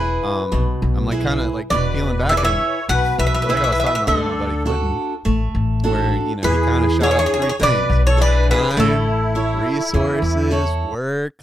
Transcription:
Already playing: upright bass E1, steel-string acoustic guitar E4 G#4 B4, bouzouki B4
0.52 upright bass B1, steel-string acoustic guitar B2
0.82 upright bass B1
1.11 steel-string acoustic guitar E4 G#4 B4
1.70 upright bass E1, steel-string acoustic guitar B2, accordion B4, bouzouki D5
2.29 steel-string acoustic guitar E4 G#4 B4, accordion B4, bouzouki E5
2.37 accordion B4, bouzouki D5
2.43 accordion C#5, bouzouki E5
2.88 upright bass B1, steel-string acoustic guitar B2, accordion B4, bouzouki F#5
3.18 upright bass B1, accordion B4, bouzouki E5
3.27 bouzouki E5
3.34 bouzouki E5
3.42 bouzouki E5
3.49 steel-string acoustic guitar E4 G#4 B4, bouzouki E5
3.57 bouzouki E5
3.64 bouzouki E5
3.72 bouzouki E5
3.80 bouzouki E5
3.86 bouzouki E5
3.95 bouzouki E5
4.07 upright bass D2, steel-string acoustic guitar D3, accordion A4, bouzouki D5
4.66 steel-string acoustic guitar D4 F#4 A4
5.25 upright bass A1, steel-string acoustic guitar A3
5.55 upright bass A1
5.84 steel-string acoustic guitar D4 F#4 A4
6.43 upright bass E2, steel-string acoustic guitar E3, accordion G#4, bouzouki B4
7.00 steel-string acoustic guitar D4 E4 G#4, accordion G#4, bouzouki C#5
7.11 bouzouki C#5
7.19 bouzouki C#5
7.26 bouzouki C#5
7.34 bouzouki C#5
7.42 bouzouki C#5
7.49 bouzouki C#5
7.60 upright bass B1, steel-string acoustic guitar B2, accordion B4, bouzouki D5
7.90 upright bass B1
8.07 accordion A4, bouzouki C#5
8.17 steel-string acoustic guitar D4 E4 G#4
8.22 accordion B4, bouzouki D5
8.51 accordion G#4, bouzouki B4
8.71 accordion G#4, bouzouki B4
8.77 upright bass A1, steel-string acoustic guitar A3, bouzouki A4
8.81 accordion E4
9.35 steel-string acoustic guitar E4 A4 C#5
9.94 upright bass E2, steel-string acoustic guitar E3
10.22 upright bass E2
10.51 steel-string acoustic guitar E4 A4 C#5

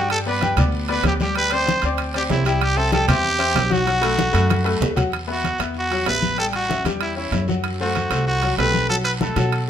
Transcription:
Already playing: upright bass G2, upright piano G3 G4 G5, trumpet F#4
0.10 trumpet A4, high conga, high timbale, long guiro
0.26 upright piano B3 B4 D5, trumpet B4, high conga
0.41 upright piano G3 G4 G5, high conga, high timbale, low timbale, short guiro
0.56 upright bass D2, upright piano B3 B4 D5, high conga, low conga, high timbale, short guiro
0.72 high conga, long guiro
0.88 upright piano B3 B4 D5, trumpet B4, high conga, high timbale
1.03 upright bass D2, trumpet G4, high conga, high timbale, low timbale, short guiro
1.20 upright piano G3 G4 G5, trumpet G4, high conga, short guiro
1.35 upright piano G3 G4 G5, trumpet B4, high conga, high timbale, long guiro
1.50 upright piano C4 C5 D5, trumpet C5, high conga, high timbale
1.66 high conga, low timbale, short guiro
1.82 upright bass D2, upright piano C4 C5 D5, high timbale, short guiro
1.97 high conga, high timbale, long guiro
2.14 upright piano C4 C5 D5, trumpet G4, high conga, high timbale
2.29 upright bass C2, trumpet E4, high conga, low timbale, short guiro
2.45 upright piano G3 G4 G5, trumpet E4, high timbale, short guiro
2.61 trumpet G4, high conga, high timbale, long guiro
2.77 upright piano C4 C5 E5, trumpet A4, high conga
2.91 upright piano G3 G4 G5, trumpet A4, high conga, high timbale, low timbale, short guiro
3.08 upright bass E2, upright piano C4 C5 E5, trumpet G4, high conga, low conga, high timbale, short guiro
3.24 high conga, long guiro
3.39 upright piano C4 C5 E5, high conga, high timbale
3.54 upright bass B1, high conga, high timbale, low timbale, short guiro
3.70 upright piano F#3 F#4 F#5, trumpet F#4, high conga, short guiro
3.86 upright piano F#3 F#4 F#5, high conga, high timbale, long guiro
4.01 upright piano A3 A4 B4, high conga, high timbale
4.18 high conga, low timbale, short guiro
4.33 upright bass F#2, upright piano A3 A4 B4, high timbale, short guiro
4.49 high conga, high timbale, long guiro
4.64 upright piano A3 A4 B4, high timbale
4.81 upright bass E2, low conga, low timbale, short guiro
4.96 upright piano F#3 F#4 F#5, low conga, high timbale, short guiro
5.12 high conga, high timbale, long guiro
5.27 upright piano B3 B4 E5, high conga
5.32 trumpet F#4
5.43 high conga, high timbale, low timbale, short guiro
5.58 upright bass E2, upright piano B3 B4 E5, high conga, high timbale, short guiro
5.74 high conga, long guiro
5.79 trumpet F#4
5.91 upright piano F#3 F#4 F#5, high conga, high timbale
6.06 upright bass A1, upright piano B3 B4 E5, trumpet B4, high conga, high timbale, low timbale, short guiro
6.22 high conga, short guiro
6.38 upright piano G3 G4 G5, trumpet A4, high conga, high timbale, long guiro
6.53 trumpet F#4, high conga, high timbale
6.69 upright piano C#4 C#5 E5, high conga, low timbale, short guiro
6.85 upright bass E2, upright piano G3 G4 G5, high conga, high timbale, short guiro
7.01 trumpet E4, high conga, high timbale, long guiro
7.16 upright piano C#4 C#5 E5, trumpet E4, high conga
7.32 upright bass F#2, high conga, high timbale, low timbale, short guiro
7.48 upright piano F#3 F#4 F#5, high conga, short guiro
7.64 high conga, high timbale, long guiro
7.80 upright piano A3 A4 C5, trumpet F#4, high conga
7.95 high conga, high timbale, low timbale, short guiro
8.10 upright bass C2, upright piano A3 A4 C5, high conga, high timbale, short guiro
8.27 trumpet F#4, high conga, long guiro
8.42 upright piano F#3 F#4 F#5, high conga, high timbale
8.58 upright bass B1, upright piano A3 C4 A4, trumpet B4, high conga, high timbale, low timbale, short guiro
8.74 high conga, short guiro
8.89 upright piano F#3 F#4 F#5, trumpet A4, high conga, high timbale, long guiro
9.04 trumpet B4, high conga, high timbale
9.21 upright piano A3 A4 B4, trumpet A4, high conga, low timbale, short guiro
9.36 upright bass B2, upright piano F#3 F#4 F#5, high conga, high timbale, short guiro
9.52 high conga, high timbale, long guiro

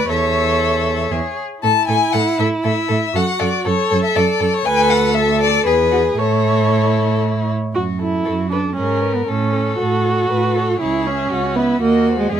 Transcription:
Already playing: violin B4
0.09 cello E2, violin A4 E5, viola C#5
1.11 cello E2, violin G#4
1.62 cello A2, viola E4, violin A4 A5
1.88 cello A2, violin A4 G#5
2.13 cello A2, violin A4 F#5
2.39 cello A2, violin A4 E5
2.64 cello A2, violin A4 E5
2.88 cello A2, violin A4
3.14 cello F#2, viola F#4, violin A4 F#5
3.39 cello F#2, violin A4 D5
3.65 cello F#2, violin A4 C#5, viola A4
3.90 cello F#2, violin A4
4.04 violin E5
4.15 cello F#2, violin A4 D5
4.40 cello F#2, violin A4
4.54 violin C#5
4.65 cello D2, violin A4 G#5, viola B4
4.90 violin F#5
5.14 viola A4, violin E5
5.41 violin D5
5.66 cello E2, violin G#4 B4, viola G#4
5.91 violin F#4
6.19 cello A2, violin E4 A4, viola C#5
7.74 cello F#2, violin F#4, viola F#4
7.99 viola E4, violin A4
8.25 cello F#2, violin F#4 A4
8.50 viola D4, violin A4 B4
8.75 cello G#2, viola C#4, violin G#4 A#4
9.01 violin B4
9.14 viola B3
9.26 cello A2, viola C#4, violin A4
9.53 violin C#5
9.78 cello A2, viola F#4, violin A4
10.05 violin C#5
10.30 cello A2, violin A4 B4
10.55 violin A4 C#5
10.79 cello C#2, viola E4, violin G#4
10.83 violin C#5
11.06 viola C#4, violin E5
11.31 cello C#2, violin F#4 C#5
11.55 viola B3, violin E4
11.59 violin E5
11.81 cello D#2, viola A#3, violin F#4 D#5
12.09 violin C5
12.19 viola G#3
12.29 cello E2, viola G#3, violin G#4
12.34 violin E5

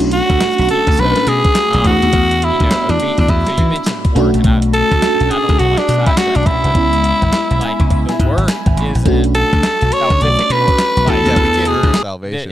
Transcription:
Already playing: slap bass B1, fm electric piano A3 C#4 D4 F#4
0.00 closed hi-hat
0.11 tenor saxophone F#4, closed hi-hat
0.30 slap bass D2, kick, closed hi-hat
0.41 snare, clap, closed hi-hat
0.58 slap bass B1, closed hi-hat
0.69 tenor saxophone A4, closed hi-hat
0.87 slap bass D2, kick, closed hi-hat
0.97 slap bass B1, tenor saxophone B4, closed hi-hat
1.16 snare, closed hi-hat
1.27 slap bass B2, tenor saxophone G#4, closed hi-hat
1.44 kick, closed hi-hat
1.55 snare, clap, closed hi-hat
1.73 slap bass B1, closed hi-hat
1.84 slap bass E2, fm electric piano A3 B3 D4 F#4, tenor saxophone F#4, kick, closed hi-hat
2.02 slap bass D#2, closed hi-hat
2.13 slap bass E2, kick, closed hi-hat
2.31 closed hi-hat
2.42 tenor saxophone E4, closed hi-hat
2.60 slap bass D2, kick, closed hi-hat
2.71 snare, clap, closed hi-hat
2.89 slap bass E2, tenor saxophone D4, closed hi-hat
3.00 closed hi-hat
3.18 slap bass E2, tenor saxophone D4, kick, closed hi-hat
3.28 slap bass E2, tenor saxophone E4, kick, closed hi-hat
3.47 snare, closed hi-hat
3.58 slap bass E3, kick, closed hi-hat
3.76 closed hi-hat
3.86 snare, clap, closed hi-hat
4.05 kick, closed hi-hat
4.15 slap bass B1, fm electric piano A3 C#4 D4 F#4, closed hi-hat
4.34 slap bass A#1, closed hi-hat
4.44 slap bass B1, kick, closed hi-hat
4.62 closed hi-hat
4.74 tenor saxophone A4, closed hi-hat
4.91 slap bass D2, kick, closed hi-hat
5.02 snare, clap, closed hi-hat
5.20 slap bass B1, closed hi-hat
5.31 tenor saxophone G#4, closed hi-hat
5.49 slap bass D2, kick, closed hi-hat
5.59 slap bass B1, tenor saxophone F#4, closed hi-hat
5.77 tenor saxophone D4, snare, closed hi-hat
5.89 slap bass B2, closed hi-hat
6.06 tenor saxophone E4, kick, closed hi-hat
6.17 tenor saxophone F#4, snare, clap, closed hi-hat
6.35 slap bass B1, tenor saxophone D4, closed hi-hat
6.46 slap bass B1, tenor saxophone E4, kick, closed hi-hat
6.64 slap bass C2, closed hi-hat
6.74 slap bass C#2, fm electric piano G#3 B3 C#4 E4, kick, closed hi-hat
6.93 closed hi-hat
7.04 closed hi-hat
7.22 slap bass G#1, kick, closed hi-hat
7.33 snare, clap, closed hi-hat
7.51 slap bass B1, closed hi-hat
7.61 fm electric piano G#5, closed hi-hat
7.80 slap bass C#2, kick, closed hi-hat
7.90 slap bass C#2, fm electric piano E5, kick, closed hi-hat
8.09 fm electric piano G#5, snare, closed hi-hat
8.20 slap bass G#2, fm electric piano B5, kick, closed hi-hat
8.37 slap bass G#1, closed hi-hat
8.48 fm electric piano G#5, snare, clap, closed hi-hat
8.66 slap bass G#1, kick, closed hi-hat
8.77 slap bass A1, closed hi-hat
8.95 slap bass A#1, closed hi-hat
9.05 slap bass B1, fm electric piano A3 C#4 D4 F#4, kick, closed hi-hat
9.24 closed hi-hat
9.35 tenor saxophone A4, closed hi-hat
9.53 slap bass D2, kick, closed hi-hat
9.63 snare, clap, closed hi-hat
9.81 slap bass B1, closed hi-hat
9.92 tenor saxophone C#5, closed hi-hat
10.10 slap bass D2, kick, closed hi-hat
10.21 slap bass B1, tenor saxophone D5, closed hi-hat
10.39 snare, closed hi-hat
10.50 slap bass B2, tenor saxophone B4, closed hi-hat
10.68 kick, closed hi-hat
10.78 snare, clap, closed hi-hat
10.97 slap bass B1, closed hi-hat
11.07 slap bass E2, fm electric piano A3 B3 D4 F#4, tenor saxophone A4, kick, closed hi-hat
11.26 slap bass D#2, closed hi-hat
11.36 slap bass E2, kick, closed hi-hat
11.54 closed hi-hat
11.65 tenor saxophone G#4, closed hi-hat
11.83 slap bass D2, kick, closed hi-hat
11.94 snare, clap, closed hi-hat

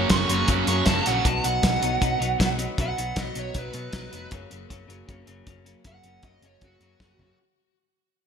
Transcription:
Already playing: clean electric guitar F#3 A#3 C#4
0.10 picked electric bass F#1, clean electric guitar F#2 C#3 F#3 A#3 C#4, distorted electric guitar F#4, lead electric guitar C#6, kick, snare, closed hi-hat
0.29 picked electric bass F#1, clean electric guitar F#2 C#3 F#3 A#3 C#4, distorted electric guitar F#4, closed hi-hat
0.48 picked electric bass F#1, clean electric guitar F#2 C#3 F#3 A#3 C#4, distorted electric guitar F#4, kick, closed hi-hat
0.67 picked electric bass F#2, clean electric guitar F#2 C#3 F#3 A#3 C#4, distorted electric guitar F#4, lead electric guitar C#6, closed hi-hat
0.86 picked electric bass F#1, clean electric guitar F#2 C#3 F#3 A#3 C#4, distorted electric guitar F#4, lead electric guitar A5, kick, snare, closed hi-hat
1.05 picked electric bass A#1, clean electric guitar F#2 C#3 F#3 A#3 C#4, distorted electric guitar F#4, lead electric guitar F#5, snare, closed hi-hat
1.24 picked electric bass B1, clean electric guitar B2 F#3 B3 D#4, lead electric guitar A5, kick, closed hi-hat
1.43 picked electric bass B1, clean electric guitar B2 F#3 B3 D#4, lead electric guitar F#5, closed hi-hat
1.62 picked electric bass B1, clean electric guitar B2 F#3 B3 D#4, kick, snare, closed hi-hat
1.80 picked electric bass B1, clean electric guitar B2 F#3 B3 D#4, closed hi-hat
2.00 picked electric bass B1, clean electric guitar B2 F#3 B3 D#4, kick, closed hi-hat
2.19 picked electric bass B1, clean electric guitar B2 F#3 B3 D#4, closed hi-hat
2.39 picked electric bass B1, clean electric guitar B2 F#3 B3 D#4, kick, snare, closed hi-hat
2.57 clean electric guitar B2 F#3 B3 D#4, closed hi-hat
2.77 picked electric bass B1, clean electric guitar B2 F#3 B3 D#4, lead electric guitar F#5, kick, closed hi-hat
2.97 picked electric bass B1, clean electric guitar B2 F#3 B3 D#4, closed hi-hat
3.15 picked electric bass B1, clean electric guitar B2 F#3 B3 D#4, lead electric guitar D#5, kick, snare, closed hi-hat
3.34 picked electric bass B1, clean electric guitar B2 F#3 B3 D#4, closed hi-hat
3.39 lead electric guitar C#5
3.54 picked electric bass B1, clean electric guitar B2 F#3 B3 D#4, kick, closed hi-hat
3.59 lead electric guitar B4
3.72 clean electric guitar B2 F#3 B3 D#4, picked electric bass B2, closed hi-hat
3.91 picked electric bass B1, clean electric guitar B2 F#3 B3 D#4, kick, snare, closed hi-hat
4.10 picked electric bass F1, clean electric guitar B2 F#3 B3 D#4, closed hi-hat
4.30 picked electric bass F#1, clean electric guitar F#2 C#3 F#3 A#3 C#4, kick, closed hi-hat
4.49 picked electric bass F#1, clean electric guitar F#2 C#3 F#3 A#3 C#4, closed hi-hat
4.68 picked electric bass F#1, clean electric guitar F#2 C#3 F#3 A#3 C#4, kick, closed hi-hat
4.87 picked electric bass F#1, clean electric guitar F#2 C#3 F#3 A#3 C#4, closed hi-hat
5.06 picked electric bass F#1, clean electric guitar F#2 C#3 F#3 A#3 C#4, kick, closed hi-hat
5.25 picked electric bass F#1, clean electric guitar F#2 C#3 F#3 A#3 C#4, closed hi-hat
5.45 picked electric bass F#1, clean electric guitar F#2 C#3 F#3 A#3 C#4, kick, closed hi-hat
5.64 clean electric guitar F#2 C#3 F#3 A#3 C#4, closed hi-hat
5.84 picked electric bass F#1, clean electric guitar F#2 C#3 F#3 A#3 C#4, lead electric guitar F#5, kick, closed hi-hat
6.03 picked electric bass F#1, clean electric guitar F#2 C#3 F#3 A#3 C#4, closed hi-hat
6.23 picked electric bass F#1, clean electric guitar F#2 C#3 F#3 A#3 C#4, lead electric guitar D#5, kick, closed hi-hat
6.42 picked electric bass F#1, clean electric guitar F#2 C#3 F#3 A#3 C#4, lead electric guitar C#5, closed hi-hat
6.61 picked electric bass F#1, clean electric guitar F#2 C#3 F#3 A#3, lead electric guitar F#4, kick, closed hi-hat
6.66 clean electric guitar C#4
6.80 clean electric guitar F#2 C#3 F#3 A#3 C#4, picked electric bass F#2, closed hi-hat
7.00 picked electric bass F#1, clean electric guitar F#2 C#3 F#3 A#3 C#4, kick, snare
7.17 picked electric bass F#1, clean electric guitar F#2 C#3 F#3 A#3, floor tom
7.21 clean electric guitar C#4

